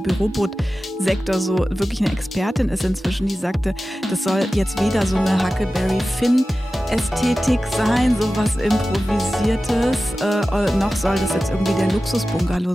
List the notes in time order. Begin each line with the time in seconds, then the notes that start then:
Already playing: C#4 G#5
0.05 A4
0.09 kick, snare
0.34 open hi-hat
0.59 E4, kick
0.84 open hi-hat
1.04 F#5, snare
1.08 kick
1.33 open hi-hat
1.57 D#4, kick
1.82 kick, open hi-hat
1.91 B4 A5
2.06 kick, snare
2.31 E4, open hi-hat
2.56 kick
2.77 D5, kick, snare, open hi-hat
2.87 G#5
3.05 kick, snare
3.30 open hi-hat
3.54 C#4, kick
3.79 open hi-hat
3.97 A4
4.03 snare
4.28 snare, open hi-hat
4.41 snare
4.53 E4 A4 F#5 E6, kick, closed hi-hat
4.66 closed hi-hat
4.77 F#1 A4 C#5 E5 F#5, closed hi-hat, open hi-hat
4.91 F#5, closed hi-hat
5.01 kick, snare, closed hi-hat
5.15 F#2 A4 C#5 E5 G#5
5.26 closed hi-hat, open hi-hat
5.40 F#1 A4 C#5 E5 F#5, snare, closed hi-hat
5.51 B1 D#4 A4 B4 D#5 F#5 A5 D#6, kick, closed hi-hat
5.75 B1 A4 B4 D#5 F#5, kick, closed hi-hat, open hi-hat
5.85 B1 B4 D#5
5.89 A4 B4 F#5, closed hi-hat
6.00 kick, snare, closed hi-hat
6.13 closed hi-hat
6.24 E4 D5 G#5 E6, closed hi-hat, open hi-hat
6.38 closed hi-hat
6.49 kick, closed hi-hat
6.73 E1 G#4 B4 D5 E5, kick, snare, closed hi-hat, open hi-hat
6.80 D5 G#5
6.87 closed hi-hat
6.98 kick, snare, closed hi-hat
7.12 E2 G#4 B4 D5 F#5, closed hi-hat
7.23 snare, closed hi-hat, open hi-hat
7.36 E1 G#4 B4 D5 E5, snare, closed hi-hat
7.48 A1 A3 C#4 G#4 A4 C#5 E5 G#5 C#6, kick, closed hi-hat
7.72 A1 G#4 A4 C#5 E5, closed hi-hat, open hi-hat
7.86 A1 G#4 A4 C#5 E5, closed hi-hat
7.92 A3
7.96 kick, snare, closed hi-hat
8.10 closed hi-hat
8.21 closed hi-hat, open hi-hat
8.35 snare, closed hi-hat
8.46 E4 F#5 E6, kick, closed hi-hat
8.59 closed hi-hat
8.71 F#1 A4 C#5 E5 F#5, closed hi-hat, open hi-hat
8.84 closed hi-hat
8.90 F#5
8.95 kick, snare, closed hi-hat
9.09 F#1 A4 C#5 E5 G#5
9.20 closed hi-hat, open hi-hat
9.33 F#1 A4 C#5 E5 F#5, snare, closed hi-hat
9.44 B1 D#4 A4 B4 D#5 F#5 A5 D#6, kick, closed hi-hat
9.66 B1 A4 B4 D#5 F#5, kick, closed hi-hat, open hi-hat
9.78 A5
9.82 B1 A4 B4 D#5 F#5, closed hi-hat
9.93 kick, snare, closed hi-hat
10.07 closed hi-hat
10.18 E4 D5 G#5 E6, closed hi-hat, open hi-hat
10.32 closed hi-hat
10.43 kick, closed hi-hat
10.67 E1 G#4 B4 D5 E5, kick, snare, closed hi-hat, open hi-hat
10.74 D5 G#5
10.81 closed hi-hat
10.91 kick, snare, closed hi-hat
11.05 E1 G#4 B4 D5 F#5, closed hi-hat
11.16 snare, closed hi-hat, open hi-hat
11.30 E2 G#4 B4 D5 E5, snare, closed hi-hat
11.41 A1 A3 C#4 G#4 A4 C#5 E5 C#6, kick, closed hi-hat
11.66 A1 G#4 A4 C#5 E5, closed hi-hat, open hi-hat
11.79 A1 G#4 A4 C#5 E5, closed hi-hat
11.85 A3
11.90 kick, snare, closed hi-hat
12.04 closed hi-hat
12.15 closed hi-hat, open hi-hat
12.28 snare, closed hi-hat
12.39 E4 F#5 E6, kick, closed hi-hat
12.53 closed hi-hat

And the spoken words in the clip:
Büroboot-Sektor so wirklich eine Expertin ist inzwischen, die sagte, das soll jetzt weder so eine Huckleberry Finn Ästhetik sein, so was improvisiertes. Äh, noch soll das jetzt irgendwie der Luxusbungalow